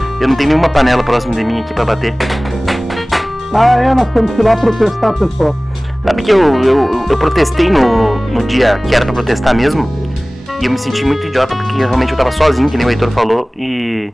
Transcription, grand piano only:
0.00 0.35 F3 soft
0.00 0.35 A#3 soft
0.00 0.35 D#4 soft
0.00 0.36 G#4 soft
0.00 0.36 C5 medium
2.20 2.47 G#3 medium
2.20 2.47 C#4 soft
2.20 2.47 F#4 soft
2.20 2.47 B4 medium
2.20 2.48 D#5 medium
2.51 2.63 G3 medium
2.51 2.64 C4 medium
2.51 2.64 F4 medium
2.51 2.64 A#4 medium
2.51 2.65 D5 medium
2.65 2.91 G3 medium
2.65 2.92 C4 soft
2.65 2.92 F4 soft
2.65 2.92 A#4 soft
2.65 2.92 D5 medium
4.27 4.40 G#3 medium
4.27 4.40 D4 medium
4.27 4.41 G4 medium
4.27 4.41 C5 medium
4.27 4.41 D#5 medium
6.04 6.60 G3 medium
6.04 6.60 C4 medium
6.04 6.60 F4 medium
6.04 6.60 A#4 medium
6.04 6.61 D5 medium
7.80 8.36 G#3 medium
7.80 8.37 D#4 medium
7.80 8.37 F#4 medium
7.80 8.37 A#4 medium
7.80 8.36 C5 medium
8.39 8.66 G#3 medium
8.39 8.66 C4 medium
8.39 8.66 D#4 soft
8.39 8.66 F#4 medium
8.39 8.67 A#4 medium
8.83 9.10 G#3 medium
8.83 9.10 C4 medium
8.83 9.10 D#4 medium
8.83 9.11 F#4 medium
8.83 9.11 G#4 medium
9.27 9.72 G#3 medium
9.27 9.72 C4 medium
9.27 9.72 D#4 soft
9.27 9.72 F#4 soft
9.27 9.72 G#4 medium
9.72 10.40 C#3 medium
9.72 10.40 F#3 soft
9.72 10.40 B3 soft
9.72 10.40 E4 soft
9.72 10.41 G#4 medium
12.80 13.08 D#3 medium
12.80 13.08 G#3 medium
12.80 13.08 C#4 medium
12.80 13.08 F#4 medium
12.80 13.09 A#4 medium

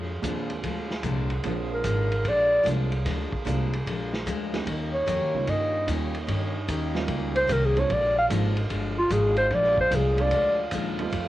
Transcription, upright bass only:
0.00 0.21 F2 medium
0.23 0.62 D#2 medium
0.63 1.02 D2 medium
1.03 1.42 C2 medium
1.44 1.83 A#1 medium
1.84 2.23 G#1 medium
2.25 2.64 A#1 medium
2.65 3.04 C2 medium
3.06 3.30 D2 medium
3.33 muted upright bass stroke soft
3.46 3.85 C2 medium
3.87 4.26 A#1 medium
4.26 4.65 D2 medium
4.67 5.06 D#2 medium
5.07 5.20 F2 medium
5.20 5.33 D#2 medium
5.34 5.46 C#2 medium
5.47 5.86 G2 medium
5.87 6.27 D#2 medium
6.28 6.67 G2 medium
6.68 7.07 D#2 medium
7.08 7.48 C#2 medium
7.49 7.88 C2 loud
7.90 8.29 A#1 medium
8.30 8.69 G#1 medium
8.70 9.10 G1 medium
9.10 9.50 G#1 medium
9.51 9.90 A#1 medium
9.91 10.30 C2 medium
10.32 10.71 D2 medium
10.72 11.11 D#2 medium
11.13 11.28 F2 medium

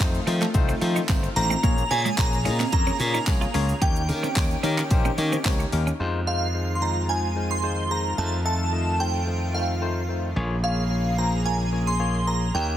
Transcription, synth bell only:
1.36 1.92 A#5 loud
1.91 2.19 G#5 medium
2.18 2.71 A#5 loud
2.73 3.85 A#5 loud
3.82 5.41 G5 medium
6.27 6.72 F5 medium
6.75 6.82 C6 medium
6.82 7.10 A#5 medium
7.09 7.52 G#5 medium
7.51 7.92 C6 loud
7.91 8.19 A#5 medium
8.18 8.30 A5 loud
8.46 9.02 A5 medium
9.00 9.56 G5 medium
9.54 10.05 F5 medium
10.64 11.20 F5 medium
11.18 11.46 A#5 medium
11.46 11.88 G#5 medium
11.87 12.28 C6 loud
12.27 12.55 A#5 medium
12.55 12.77 G5 loud

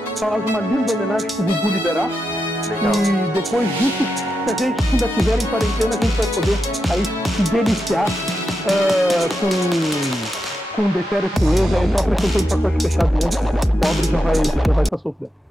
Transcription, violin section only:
0.06 0.14 C#5 medium
0.47 0.55 E5 medium
1.50 2.03 E5 loud
2.12 2.65 D#5 medium
2.73 3.27 C#5 medium
3.35 3.43 A#4 medium
3.76 3.84 A#4 medium
4.79 5.32 D#4 medium
4.79 5.32 D#5 medium
5.40 5.94 C#4 medium
5.40 5.94 C#5 medium
6.02 6.55 B3 medium
6.02 6.55 B4 loud
6.63 6.89 C#4 medium
6.63 6.71 C#5 medium
7.05 7.30 E4 medium
7.05 7.13 E5 medium
8.07 8.61 E4 medium
8.07 8.61 E5 loud
8.69 9.23 D#4 medium
8.69 9.23 D#5 loud
9.30 9.84 C#4 medium
9.30 9.84 C#5 loud
9.92 10.18 D#4 medium
9.92 10.00 D#5 medium
10.33 10.59 C#4 medium
10.33 10.41 C#5 medium

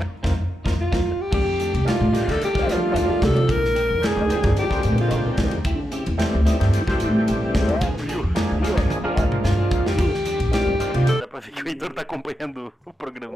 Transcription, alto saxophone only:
0.80 1.22 F4 medium
1.21 1.33 G4 medium
1.33 1.83 G4 medium
1.87 2.32 F4 medium
2.31 2.42 A4 medium
2.44 2.73 G4 medium
2.71 3.25 F4 medium
3.23 3.53 A4 loud
3.51 4.07 A#4 loud
4.06 4.58 G#4 medium
4.59 4.96 G4 medium
5.00 5.36 F4 medium
9.44 9.88 F4 medium
9.86 10.53 G4 medium
10.53 10.92 G4 medium
10.96 11.07 F4 medium
11.08 11.21 A4 loud

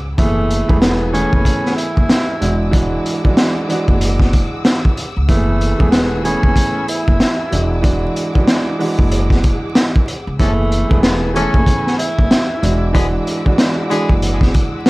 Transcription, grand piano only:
0.18 0.65 E3 loud
0.18 0.65 A3 medium
0.18 0.65 B3 medium
0.18 0.66 G#4 loud
0.68 1.10 E3 medium
0.68 1.10 A3 medium
0.68 1.11 B3 medium
0.68 1.11 G#4 loud
1.12 2.33 E3 medium
1.12 2.33 A3 medium
1.12 2.33 B3 medium
1.12 2.34 G#4 loud
2.40 2.70 E3 medium
2.40 2.70 G#3 medium
2.40 2.71 D4 medium
2.40 2.72 F#4 medium
2.71 3.19 E3 loud
2.71 3.19 G#3 medium
2.71 3.20 D4 medium
2.71 3.20 F#4 loud
3.24 3.66 E3 loud
3.24 3.66 G#3 medium
3.24 3.66 D4 medium
3.24 3.67 F#4 loud
3.69 5.02 E3 loud
3.69 5.02 G#3 medium
3.69 5.03 D4 medium
3.69 5.03 F#4 loud
5.29 5.76 E3 loud
5.29 5.76 A3 medium
5.29 5.76 B3 medium
5.29 5.76 G#4 medium
5.78 6.21 E3 medium
5.78 6.21 A3 medium
5.78 6.21 B3 medium
5.78 6.22 G#4 loud
6.23 7.43 E3 medium
6.23 7.44 A3 medium
6.23 7.44 B3 medium
6.23 7.44 G#4 loud
7.51 7.81 E3 medium
7.51 7.81 G#3 medium
7.51 7.82 D4 medium
7.51 7.82 F#4 medium
7.82 8.30 E3 loud
7.82 8.30 G#3 medium
7.82 8.30 D4 loud
7.82 8.31 F#4 loud
8.35 8.76 E3 loud
8.35 8.77 G#3 medium
8.35 8.77 D4 medium
8.35 8.77 F#4 loud
8.79 10.13 E3 loud
8.79 10.13 G#3 medium
8.79 10.13 D4 medium
8.79 10.13 F#4 loud
10.40 10.86 E3 loud
10.40 10.86 A3 medium
10.40 10.87 B3 medium
10.40 10.87 G#4 medium
10.89 11.31 E3 medium
10.89 11.32 A3 medium
10.89 11.32 B3 medium
10.89 11.32 G#4 loud
11.34 12.54 E3 loud
11.34 12.54 A3 medium
11.34 12.55 B3 medium
11.34 12.55 G#4 loud
12.62 12.91 E3 medium
12.62 12.92 G#3 medium
12.62 12.93 D4 medium
12.62 12.93 F#4 medium
12.93 13.40 E3 loud
12.93 13.41 G#3 medium
12.93 13.41 D4 loud
12.93 13.41 F#4 loud
13.45 13.87 E3 medium
13.45 13.87 G#3 medium
13.45 13.88 D4 medium
13.45 13.88 F#4 loud
13.90 14.90 E3 loud
13.90 14.90 G#3 medium
13.90 14.90 D4 medium
13.90 14.90 F#4 loud

